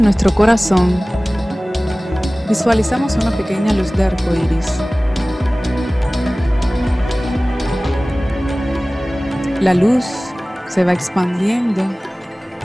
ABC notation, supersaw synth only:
X:1
M:4/4
L:1/8
Q:1/4=123
K:C#m
V:1 name="Supersaw synth"
g3 g3 f2- | f2 d6 | f3 d3 B2- | B2 B6 |
c8- | c8 |]